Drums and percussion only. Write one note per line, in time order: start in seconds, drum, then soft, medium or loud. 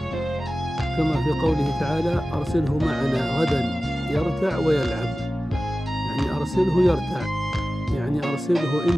0.46 tambourine medium
0.79 kick loud
0.79 clap loud
1.13 tambourine medium
1.46 kick loud
1.46 snare medium
1.66 snare medium
1.80 high tom medium
2.00 high tom medium
2.14 kick loud
2.14 mid tom medium
2.34 mid tom medium
2.47 floor tom medium
2.67 floor tom medium
2.81 kick medium
2.81 crash medium
3.15 tambourine medium
3.49 kick medium
3.49 clap loud
3.83 tambourine medium
4.16 kick loud
4.51 tambourine medium
4.84 kick loud
4.84 clap loud
5.18 tambourine medium
5.51 kick loud
5.86 tambourine medium
6.19 kick loud
6.19 clap loud
6.53 tambourine medium
6.87 kick loud
7.20 tambourine medium
7.54 kick loud
7.54 clap loud
7.87 kick loud
7.87 tambourine medium
8.56 tambourine medium
8.89 kick loud
8.89 clap loud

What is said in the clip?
وكما في قوله تعالى أرسله معنا غدا يرتع ويلعب. يعني أرسله يرتع. يعني أرسله إن